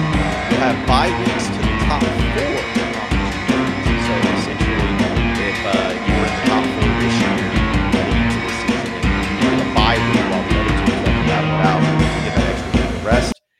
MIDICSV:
0, 0, Header, 1, 4, 480
1, 0, Start_track
1, 0, Key_signature, -2, "minor"
1, 0, Tempo, 370828
1, 175, Time_signature, 4, 2, 24, 8
1, 17244, End_track
2, 0, Start_track
2, 0, Title_t, "Overdriven electric guitar"
2, 0, Program_c, 0, 29
2, 0, Note_on_c, 0, 51, 120
2, 149, Note_on_c, 0, 43, 113
2, 167, Note_off_c, 0, 51, 0
2, 391, Note_off_c, 0, 43, 0
2, 662, Note_on_c, 0, 48, 114
2, 879, Note_on_c, 0, 43, 64
2, 894, Note_off_c, 0, 48, 0
2, 1082, Note_off_c, 0, 43, 0
2, 1146, Note_on_c, 0, 46, 101
2, 1618, Note_off_c, 0, 46, 0
2, 1641, Note_on_c, 0, 43, 99
2, 1857, Note_off_c, 0, 43, 0
2, 1872, Note_on_c, 0, 43, 70
2, 2060, Note_off_c, 0, 43, 0
2, 2120, Note_on_c, 0, 45, 110
2, 2346, Note_off_c, 0, 45, 0
2, 2361, Note_on_c, 0, 43, 107
2, 2578, Note_off_c, 0, 43, 0
2, 2594, Note_on_c, 0, 43, 76
2, 2783, Note_off_c, 0, 43, 0
2, 2847, Note_on_c, 0, 46, 99
2, 3070, Note_off_c, 0, 46, 0
2, 4053, Note_on_c, 0, 43, 116
2, 4263, Note_off_c, 0, 43, 0
2, 4510, Note_on_c, 0, 48, 100
2, 4744, Note_off_c, 0, 48, 0
2, 4756, Note_on_c, 0, 43, 71
2, 4946, Note_off_c, 0, 43, 0
2, 5002, Note_on_c, 0, 46, 114
2, 5467, Note_on_c, 0, 43, 119
2, 5470, Note_off_c, 0, 46, 0
2, 5695, Note_off_c, 0, 43, 0
2, 5711, Note_on_c, 0, 43, 82
2, 5904, Note_off_c, 0, 43, 0
2, 5953, Note_on_c, 0, 45, 113
2, 6177, Note_on_c, 0, 43, 91
2, 6186, Note_off_c, 0, 45, 0
2, 6418, Note_off_c, 0, 43, 0
2, 6458, Note_on_c, 0, 43, 78
2, 6637, Note_off_c, 0, 43, 0
2, 6682, Note_on_c, 0, 46, 93
2, 6910, Note_off_c, 0, 46, 0
2, 7863, Note_on_c, 0, 43, 105
2, 8083, Note_off_c, 0, 43, 0
2, 8340, Note_on_c, 0, 48, 107
2, 8578, Note_off_c, 0, 48, 0
2, 8600, Note_on_c, 0, 43, 72
2, 8787, Note_off_c, 0, 43, 0
2, 8824, Note_on_c, 0, 46, 117
2, 9298, Note_off_c, 0, 46, 0
2, 9306, Note_on_c, 0, 43, 114
2, 9526, Note_off_c, 0, 43, 0
2, 9541, Note_on_c, 0, 43, 74
2, 9736, Note_off_c, 0, 43, 0
2, 9758, Note_on_c, 0, 45, 111
2, 10003, Note_on_c, 0, 43, 103
2, 10005, Note_off_c, 0, 45, 0
2, 10226, Note_off_c, 0, 43, 0
2, 10242, Note_on_c, 0, 43, 82
2, 10445, Note_off_c, 0, 43, 0
2, 10505, Note_on_c, 0, 46, 97
2, 10737, Note_off_c, 0, 46, 0
2, 11718, Note_on_c, 0, 43, 106
2, 11918, Note_off_c, 0, 43, 0
2, 12167, Note_on_c, 0, 48, 104
2, 12395, Note_on_c, 0, 43, 69
2, 12406, Note_off_c, 0, 48, 0
2, 12599, Note_off_c, 0, 43, 0
2, 12645, Note_on_c, 0, 46, 114
2, 13114, Note_on_c, 0, 43, 114
2, 13124, Note_off_c, 0, 46, 0
2, 13348, Note_off_c, 0, 43, 0
2, 13363, Note_on_c, 0, 43, 82
2, 13562, Note_off_c, 0, 43, 0
2, 13588, Note_on_c, 0, 45, 114
2, 13835, Note_off_c, 0, 45, 0
2, 13835, Note_on_c, 0, 43, 104
2, 14071, Note_off_c, 0, 43, 0
2, 14086, Note_on_c, 0, 43, 76
2, 14283, Note_off_c, 0, 43, 0
2, 14319, Note_on_c, 0, 46, 109
2, 14531, Note_off_c, 0, 46, 0
2, 14536, Note_on_c, 0, 51, 118
2, 15507, Note_off_c, 0, 51, 0
2, 17244, End_track
3, 0, Start_track
3, 0, Title_t, "Muted overdriven electric guitar strokes"
3, 407, Note_on_c, 9, 29, 52
3, 536, Note_off_c, 9, 29, 0
3, 4278, Note_on_c, 9, 29, 65
3, 4408, Note_off_c, 9, 29, 0
3, 8099, Note_on_c, 9, 29, 57
3, 8228, Note_off_c, 9, 29, 0
3, 11934, Note_on_c, 9, 29, 65
3, 12063, Note_off_c, 9, 29, 0
3, 17244, End_track
4, 0, Start_track
4, 0, Title_t, "Drums"
4, 165, Note_on_c, 9, 49, 120
4, 176, Note_on_c, 9, 36, 110
4, 295, Note_off_c, 9, 49, 0
4, 305, Note_off_c, 9, 36, 0
4, 412, Note_on_c, 9, 51, 66
4, 542, Note_off_c, 9, 51, 0
4, 653, Note_on_c, 9, 51, 99
4, 663, Note_on_c, 9, 38, 125
4, 782, Note_off_c, 9, 51, 0
4, 792, Note_off_c, 9, 38, 0
4, 905, Note_on_c, 9, 51, 74
4, 1035, Note_off_c, 9, 51, 0
4, 1130, Note_on_c, 9, 51, 101
4, 1137, Note_on_c, 9, 36, 110
4, 1259, Note_off_c, 9, 51, 0
4, 1266, Note_off_c, 9, 36, 0
4, 1384, Note_on_c, 9, 51, 70
4, 1513, Note_off_c, 9, 51, 0
4, 1622, Note_on_c, 9, 51, 83
4, 1632, Note_on_c, 9, 38, 115
4, 1751, Note_off_c, 9, 51, 0
4, 1762, Note_off_c, 9, 38, 0
4, 1870, Note_on_c, 9, 51, 77
4, 1999, Note_off_c, 9, 51, 0
4, 2109, Note_on_c, 9, 36, 107
4, 2111, Note_on_c, 9, 51, 98
4, 2238, Note_off_c, 9, 36, 0
4, 2241, Note_off_c, 9, 51, 0
4, 2350, Note_on_c, 9, 36, 101
4, 2354, Note_on_c, 9, 51, 74
4, 2480, Note_off_c, 9, 36, 0
4, 2483, Note_off_c, 9, 51, 0
4, 2594, Note_on_c, 9, 51, 107
4, 2604, Note_on_c, 9, 38, 127
4, 2723, Note_off_c, 9, 51, 0
4, 2734, Note_off_c, 9, 38, 0
4, 2836, Note_on_c, 9, 36, 99
4, 2852, Note_on_c, 9, 51, 67
4, 2966, Note_off_c, 9, 36, 0
4, 2981, Note_off_c, 9, 51, 0
4, 3078, Note_on_c, 9, 51, 113
4, 3208, Note_off_c, 9, 51, 0
4, 3327, Note_on_c, 9, 51, 78
4, 3456, Note_off_c, 9, 51, 0
4, 3556, Note_on_c, 9, 51, 101
4, 3566, Note_on_c, 9, 38, 106
4, 3685, Note_off_c, 9, 51, 0
4, 3696, Note_off_c, 9, 38, 0
4, 3796, Note_on_c, 9, 51, 81
4, 3925, Note_off_c, 9, 51, 0
4, 4025, Note_on_c, 9, 51, 110
4, 4031, Note_on_c, 9, 36, 108
4, 4154, Note_off_c, 9, 51, 0
4, 4160, Note_off_c, 9, 36, 0
4, 4290, Note_on_c, 9, 51, 70
4, 4419, Note_off_c, 9, 51, 0
4, 4509, Note_on_c, 9, 51, 123
4, 4519, Note_on_c, 9, 38, 122
4, 4638, Note_off_c, 9, 51, 0
4, 4649, Note_off_c, 9, 38, 0
4, 4747, Note_on_c, 9, 51, 72
4, 4877, Note_off_c, 9, 51, 0
4, 4995, Note_on_c, 9, 36, 116
4, 4999, Note_on_c, 9, 51, 105
4, 5124, Note_off_c, 9, 36, 0
4, 5129, Note_off_c, 9, 51, 0
4, 5238, Note_on_c, 9, 51, 72
4, 5368, Note_off_c, 9, 51, 0
4, 5468, Note_on_c, 9, 51, 94
4, 5478, Note_on_c, 9, 38, 115
4, 5597, Note_off_c, 9, 51, 0
4, 5607, Note_off_c, 9, 38, 0
4, 5718, Note_on_c, 9, 51, 71
4, 5848, Note_off_c, 9, 51, 0
4, 5963, Note_on_c, 9, 36, 111
4, 5963, Note_on_c, 9, 51, 100
4, 6092, Note_off_c, 9, 51, 0
4, 6093, Note_off_c, 9, 36, 0
4, 6200, Note_on_c, 9, 36, 100
4, 6205, Note_on_c, 9, 51, 71
4, 6330, Note_off_c, 9, 36, 0
4, 6334, Note_off_c, 9, 51, 0
4, 6453, Note_on_c, 9, 51, 101
4, 6464, Note_on_c, 9, 38, 124
4, 6583, Note_off_c, 9, 51, 0
4, 6593, Note_off_c, 9, 38, 0
4, 6686, Note_on_c, 9, 51, 67
4, 6687, Note_on_c, 9, 36, 97
4, 6815, Note_off_c, 9, 51, 0
4, 6816, Note_off_c, 9, 36, 0
4, 6921, Note_on_c, 9, 51, 111
4, 7051, Note_off_c, 9, 51, 0
4, 7180, Note_on_c, 9, 51, 78
4, 7310, Note_off_c, 9, 51, 0
4, 7411, Note_on_c, 9, 51, 100
4, 7421, Note_on_c, 9, 38, 102
4, 7540, Note_off_c, 9, 51, 0
4, 7550, Note_off_c, 9, 38, 0
4, 7634, Note_on_c, 9, 51, 77
4, 7763, Note_off_c, 9, 51, 0
4, 7879, Note_on_c, 9, 36, 98
4, 7890, Note_on_c, 9, 49, 108
4, 8008, Note_off_c, 9, 36, 0
4, 8019, Note_off_c, 9, 49, 0
4, 8119, Note_on_c, 9, 51, 75
4, 8248, Note_off_c, 9, 51, 0
4, 8359, Note_on_c, 9, 51, 121
4, 8369, Note_on_c, 9, 38, 116
4, 8488, Note_off_c, 9, 51, 0
4, 8499, Note_off_c, 9, 38, 0
4, 8593, Note_on_c, 9, 51, 82
4, 8723, Note_off_c, 9, 51, 0
4, 8827, Note_on_c, 9, 36, 114
4, 8829, Note_on_c, 9, 51, 104
4, 8956, Note_off_c, 9, 36, 0
4, 8958, Note_off_c, 9, 51, 0
4, 9063, Note_on_c, 9, 51, 77
4, 9193, Note_off_c, 9, 51, 0
4, 9317, Note_on_c, 9, 51, 100
4, 9327, Note_on_c, 9, 38, 103
4, 9446, Note_off_c, 9, 51, 0
4, 9457, Note_off_c, 9, 38, 0
4, 9547, Note_on_c, 9, 51, 82
4, 9677, Note_off_c, 9, 51, 0
4, 9785, Note_on_c, 9, 51, 90
4, 9787, Note_on_c, 9, 36, 101
4, 9914, Note_off_c, 9, 51, 0
4, 9916, Note_off_c, 9, 36, 0
4, 10011, Note_on_c, 9, 51, 65
4, 10021, Note_on_c, 9, 36, 99
4, 10140, Note_off_c, 9, 51, 0
4, 10150, Note_off_c, 9, 36, 0
4, 10255, Note_on_c, 9, 51, 106
4, 10265, Note_on_c, 9, 38, 127
4, 10384, Note_off_c, 9, 51, 0
4, 10394, Note_off_c, 9, 38, 0
4, 10502, Note_on_c, 9, 36, 110
4, 10502, Note_on_c, 9, 51, 75
4, 10631, Note_off_c, 9, 36, 0
4, 10632, Note_off_c, 9, 51, 0
4, 10742, Note_on_c, 9, 51, 94
4, 10871, Note_off_c, 9, 51, 0
4, 10980, Note_on_c, 9, 51, 79
4, 11110, Note_off_c, 9, 51, 0
4, 11230, Note_on_c, 9, 51, 88
4, 11241, Note_on_c, 9, 38, 114
4, 11360, Note_off_c, 9, 51, 0
4, 11370, Note_off_c, 9, 38, 0
4, 11463, Note_on_c, 9, 51, 74
4, 11593, Note_off_c, 9, 51, 0
4, 11681, Note_on_c, 9, 51, 118
4, 11696, Note_on_c, 9, 36, 118
4, 11810, Note_off_c, 9, 51, 0
4, 11826, Note_off_c, 9, 36, 0
4, 11943, Note_on_c, 9, 51, 80
4, 12072, Note_off_c, 9, 51, 0
4, 12184, Note_on_c, 9, 51, 107
4, 12194, Note_on_c, 9, 38, 120
4, 12313, Note_off_c, 9, 51, 0
4, 12323, Note_off_c, 9, 38, 0
4, 12405, Note_on_c, 9, 51, 83
4, 12534, Note_off_c, 9, 51, 0
4, 12641, Note_on_c, 9, 51, 107
4, 12651, Note_on_c, 9, 36, 110
4, 12771, Note_off_c, 9, 51, 0
4, 12781, Note_off_c, 9, 36, 0
4, 12884, Note_on_c, 9, 51, 85
4, 13014, Note_off_c, 9, 51, 0
4, 13117, Note_on_c, 9, 51, 91
4, 13127, Note_on_c, 9, 38, 103
4, 13247, Note_off_c, 9, 51, 0
4, 13257, Note_off_c, 9, 38, 0
4, 13361, Note_on_c, 9, 51, 72
4, 13490, Note_off_c, 9, 51, 0
4, 13594, Note_on_c, 9, 51, 99
4, 13604, Note_on_c, 9, 36, 112
4, 13723, Note_off_c, 9, 51, 0
4, 13733, Note_off_c, 9, 36, 0
4, 13826, Note_on_c, 9, 51, 76
4, 13842, Note_on_c, 9, 36, 91
4, 13956, Note_off_c, 9, 51, 0
4, 13971, Note_off_c, 9, 36, 0
4, 14059, Note_on_c, 9, 51, 110
4, 14069, Note_on_c, 9, 38, 119
4, 14188, Note_off_c, 9, 51, 0
4, 14198, Note_off_c, 9, 38, 0
4, 14309, Note_on_c, 9, 51, 70
4, 14322, Note_on_c, 9, 36, 114
4, 14438, Note_off_c, 9, 51, 0
4, 14452, Note_off_c, 9, 36, 0
4, 14574, Note_on_c, 9, 38, 66
4, 14703, Note_off_c, 9, 38, 0
4, 15060, Note_on_c, 9, 38, 100
4, 15189, Note_off_c, 9, 38, 0
4, 15297, Note_on_c, 9, 38, 95
4, 15427, Note_off_c, 9, 38, 0
4, 15522, Note_on_c, 9, 49, 123
4, 15524, Note_on_c, 9, 36, 116
4, 15532, Note_on_c, 9, 38, 119
4, 15651, Note_off_c, 9, 49, 0
4, 15654, Note_off_c, 9, 36, 0
4, 15661, Note_off_c, 9, 38, 0
4, 16008, Note_on_c, 9, 36, 123
4, 16012, Note_on_c, 9, 46, 80
4, 16022, Note_on_c, 9, 38, 122
4, 16138, Note_off_c, 9, 36, 0
4, 16141, Note_off_c, 9, 46, 0
4, 16152, Note_off_c, 9, 38, 0
4, 16483, Note_on_c, 9, 46, 72
4, 16488, Note_on_c, 9, 36, 119
4, 16494, Note_on_c, 9, 38, 112
4, 16613, Note_off_c, 9, 46, 0
4, 16618, Note_off_c, 9, 36, 0
4, 16623, Note_off_c, 9, 38, 0
4, 16974, Note_on_c, 9, 36, 116
4, 16977, Note_on_c, 9, 46, 69
4, 16988, Note_on_c, 9, 38, 108
4, 17104, Note_off_c, 9, 36, 0
4, 17107, Note_off_c, 9, 46, 0
4, 17117, Note_off_c, 9, 38, 0
4, 17244, End_track
0, 0, End_of_file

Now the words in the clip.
You'll have bye weeks to the top four conference champions. So essentially, if uh, you were in the top four this year, heading into this season, and you would get a bye week while the other teams would have to battle it out. So you get that extra week of rest.